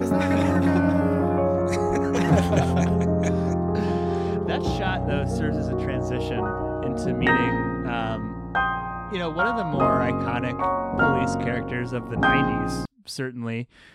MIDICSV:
0, 0, Header, 1, 2, 480
1, 0, Start_track
1, 0, Tempo, 731707
1, 78, Time_signature, 6, 3, 24, 8
1, 1518, Tempo, 778210
1, 2958, Tempo, 864553
1, 5358, Tempo, 814111
1, 7647, End_track
2, 0, Start_track
2, 0, Title_t, "Grand piano"
2, 0, Program_c, 0, 0
2, 0, Control_c, 0, 64, 127
2, 0, Note_on_c, 0, 49, 53
2, 0, Note_on_c, 0, 54, 51
2, 0, Note_on_c, 0, 61, 59
2, 0, Note_on_c, 0, 63, 54
2, 0, Note_on_c, 0, 66, 57
2, 0, Note_on_c, 0, 69, 64
2, 0, Note_on_c, 0, 73, 54
2, 0, Note_on_c, 0, 78, 44
2, 0, Note_on_c, 0, 85, 46
2, 0, Note_on_c, 0, 87, 43
2, 0, Note_on_c, 0, 93, 49
2, 68, Note_off_c, 0, 87, 0
2, 74, Note_on_c, 0, 42, 73
2, 76, Note_off_c, 0, 54, 0
2, 78, Note_off_c, 0, 93, 0
2, 89, Control_c, 0, 64, 0
2, 91, Note_off_c, 0, 69, 0
2, 91, Note_off_c, 0, 85, 0
2, 93, Note_off_c, 0, 73, 0
2, 93, Note_off_c, 0, 78, 0
2, 94, Note_off_c, 0, 61, 0
2, 95, Note_off_c, 0, 63, 0
2, 96, Note_off_c, 0, 49, 0
2, 96, Note_off_c, 0, 66, 0
2, 169, Control_c, 0, 64, 127
2, 186, Note_on_c, 0, 49, 53
2, 313, Note_on_c, 0, 53, 56
2, 386, Note_off_c, 0, 49, 0
2, 417, Note_on_c, 0, 61, 60
2, 508, Note_off_c, 0, 53, 0
2, 542, Note_on_c, 0, 63, 56
2, 617, Note_off_c, 0, 61, 0
2, 663, Note_on_c, 0, 68, 57
2, 736, Note_off_c, 0, 63, 0
2, 785, Note_on_c, 0, 65, 62
2, 855, Note_off_c, 0, 68, 0
2, 901, Note_on_c, 0, 73, 55
2, 977, Note_off_c, 0, 65, 0
2, 1034, Note_on_c, 0, 65, 58
2, 1098, Note_off_c, 0, 73, 0
2, 1155, Note_on_c, 0, 68, 60
2, 1227, Note_off_c, 0, 65, 0
2, 1279, Note_on_c, 0, 61, 52
2, 1349, Note_off_c, 0, 68, 0
2, 1407, Note_on_c, 0, 53, 50
2, 1472, Note_off_c, 0, 61, 0
2, 1489, Note_off_c, 0, 42, 0
2, 1513, Note_on_c, 0, 41, 65
2, 1523, Note_off_c, 0, 53, 0
2, 1528, Control_c, 0, 64, 0
2, 1634, Control_c, 0, 64, 127
2, 1635, Note_on_c, 0, 48, 50
2, 1751, Note_on_c, 0, 53, 50
2, 1820, Note_off_c, 0, 48, 0
2, 1864, Note_on_c, 0, 56, 51
2, 1938, Note_off_c, 0, 53, 0
2, 1986, Note_on_c, 0, 63, 51
2, 2054, Note_off_c, 0, 56, 0
2, 2117, Note_on_c, 0, 67, 46
2, 2175, Note_off_c, 0, 63, 0
2, 2237, Note_on_c, 0, 65, 52
2, 2301, Note_off_c, 0, 67, 0
2, 2360, Note_on_c, 0, 68, 52
2, 2421, Note_off_c, 0, 65, 0
2, 2484, Note_on_c, 0, 65, 50
2, 2544, Note_off_c, 0, 68, 0
2, 2607, Note_on_c, 0, 67, 50
2, 2668, Note_off_c, 0, 65, 0
2, 2726, Note_on_c, 0, 56, 43
2, 2792, Note_off_c, 0, 67, 0
2, 2842, Note_on_c, 0, 53, 44
2, 2916, Note_off_c, 0, 56, 0
2, 2930, Note_off_c, 0, 41, 0
2, 2961, Note_on_c, 0, 35, 53
2, 2963, Note_off_c, 0, 53, 0
2, 2966, Control_c, 0, 64, 0
2, 3051, Control_c, 0, 64, 127
2, 3079, Note_on_c, 0, 42, 40
2, 3202, Note_on_c, 0, 54, 40
2, 3267, Note_off_c, 0, 42, 0
2, 3322, Note_on_c, 0, 58, 44
2, 3389, Note_off_c, 0, 54, 0
2, 3441, Note_on_c, 0, 63, 44
2, 3508, Note_off_c, 0, 58, 0
2, 3556, Note_on_c, 0, 66, 43
2, 3627, Note_off_c, 0, 63, 0
2, 3669, Note_on_c, 0, 63, 47
2, 3745, Note_off_c, 0, 66, 0
2, 3798, Note_on_c, 0, 70, 44
2, 3863, Note_off_c, 0, 63, 0
2, 3914, Note_on_c, 0, 78, 32
2, 3915, Note_on_c, 0, 66, 46
2, 3928, Note_on_c, 0, 82, 35
2, 3946, Note_on_c, 0, 87, 35
2, 3962, Note_on_c, 0, 90, 35
2, 3991, Note_off_c, 0, 70, 0
2, 4039, Note_on_c, 0, 63, 44
2, 4112, Note_off_c, 0, 66, 0
2, 4169, Note_on_c, 0, 58, 44
2, 4236, Note_off_c, 0, 63, 0
2, 4292, Note_on_c, 0, 54, 43
2, 4361, Note_off_c, 0, 58, 0
2, 4375, Note_on_c, 0, 34, 42
2, 4382, Note_on_c, 0, 49, 35
2, 4384, Note_off_c, 0, 78, 0
2, 4385, Note_off_c, 0, 35, 0
2, 4390, Note_off_c, 0, 82, 0
2, 4394, Note_on_c, 0, 60, 36
2, 4400, Note_off_c, 0, 87, 0
2, 4400, Note_on_c, 0, 65, 35
2, 4407, Note_off_c, 0, 90, 0
2, 4409, Note_off_c, 0, 54, 0
2, 4411, Note_on_c, 0, 94, 85
2, 4412, Note_on_c, 0, 70, 35
2, 4416, Control_c, 0, 64, 0
2, 4419, Note_on_c, 0, 82, 65
2, 4422, Note_on_c, 0, 87, 58
2, 4423, Note_on_c, 0, 91, 62
2, 4516, Control_c, 0, 64, 127
2, 5102, Note_off_c, 0, 82, 0
2, 5103, Note_off_c, 0, 87, 0
2, 5104, Note_off_c, 0, 91, 0
2, 5121, Note_off_c, 0, 94, 0
2, 5124, Note_on_c, 0, 91, 76
2, 5128, Note_on_c, 0, 79, 58
2, 5129, Note_on_c, 0, 84, 62
2, 5132, Note_on_c, 0, 87, 60
2, 5584, Note_off_c, 0, 79, 0
2, 5585, Note_off_c, 0, 84, 0
2, 5586, Note_off_c, 0, 87, 0
2, 5604, Note_on_c, 0, 89, 68
2, 5606, Note_off_c, 0, 91, 0
2, 5607, Note_on_c, 0, 82, 47
2, 5608, Note_on_c, 0, 85, 48
2, 5614, Note_on_c, 0, 77, 49
2, 5801, Note_off_c, 0, 34, 0
2, 5805, Note_off_c, 0, 49, 0
2, 5806, Note_on_c, 0, 30, 43
2, 5811, Note_off_c, 0, 60, 0
2, 5814, Note_off_c, 0, 65, 0
2, 5814, Note_on_c, 0, 49, 35
2, 5821, Note_off_c, 0, 70, 0
2, 5821, Note_on_c, 0, 60, 34
2, 5826, Note_off_c, 0, 82, 0
2, 5827, Note_off_c, 0, 85, 0
2, 5830, Note_off_c, 0, 77, 0
2, 5830, Note_on_c, 0, 66, 36
2, 5842, Note_off_c, 0, 89, 0
2, 5842, Note_on_c, 0, 70, 35
2, 5845, Note_on_c, 0, 87, 75
2, 5850, Control_c, 0, 64, 0
2, 5850, Note_on_c, 0, 80, 54
2, 5851, Note_on_c, 0, 75, 59
2, 5855, Note_on_c, 0, 84, 57
2, 5955, Control_c, 0, 64, 127
2, 6300, Note_off_c, 0, 80, 0
2, 6301, Note_off_c, 0, 75, 0
2, 6303, Note_off_c, 0, 84, 0
2, 6314, Note_on_c, 0, 85, 67
2, 6322, Note_off_c, 0, 87, 0
2, 6324, Note_on_c, 0, 73, 50
2, 6325, Note_on_c, 0, 82, 50
2, 6327, Note_on_c, 0, 78, 51
2, 6502, Note_off_c, 0, 30, 0
2, 6510, Note_on_c, 0, 30, 39
2, 6514, Note_off_c, 0, 49, 0
2, 6522, Note_on_c, 0, 49, 35
2, 6526, Note_off_c, 0, 60, 0
2, 6532, Note_off_c, 0, 66, 0
2, 6535, Note_on_c, 0, 60, 35
2, 6540, Note_off_c, 0, 70, 0
2, 6541, Note_on_c, 0, 66, 36
2, 6547, Note_off_c, 0, 73, 0
2, 6547, Note_off_c, 0, 82, 0
2, 6548, Note_off_c, 0, 78, 0
2, 6550, Note_on_c, 0, 89, 79
2, 6552, Note_on_c, 0, 70, 35
2, 6556, Note_off_c, 0, 85, 0
2, 6560, Note_on_c, 0, 82, 57
2, 6563, Note_on_c, 0, 77, 57
2, 6565, Note_on_c, 0, 85, 55
2, 7237, Note_on_c, 0, 34, 46
2, 7238, Note_off_c, 0, 49, 0
2, 7240, Note_off_c, 0, 30, 0
2, 7247, Note_on_c, 0, 49, 39
2, 7249, Note_off_c, 0, 60, 0
2, 7256, Note_off_c, 0, 66, 0
2, 7258, Note_on_c, 0, 60, 37
2, 7262, Note_off_c, 0, 70, 0
2, 7264, Note_off_c, 0, 82, 0
2, 7265, Note_off_c, 0, 77, 0
2, 7266, Note_off_c, 0, 85, 0
2, 7266, Note_on_c, 0, 63, 37
2, 7277, Note_on_c, 0, 68, 38
2, 7278, Note_on_c, 0, 91, 91
2, 7282, Note_off_c, 0, 89, 0
2, 7285, Note_on_c, 0, 87, 67
2, 7286, Note_on_c, 0, 79, 70
2, 7289, Note_on_c, 0, 84, 68
2, 7298, Control_c, 0, 64, 0
2, 7379, Control_c, 0, 64, 127
2, 7647, Note_off_c, 0, 34, 0
2, 7647, Note_off_c, 0, 49, 0
2, 7647, Note_off_c, 0, 60, 0
2, 7647, Note_off_c, 0, 63, 0
2, 7647, Note_off_c, 0, 68, 0
2, 7647, Note_off_c, 0, 79, 0
2, 7647, Note_off_c, 0, 84, 0
2, 7647, Note_off_c, 0, 87, 0
2, 7647, Note_off_c, 0, 91, 0
2, 7647, End_track
0, 0, End_of_file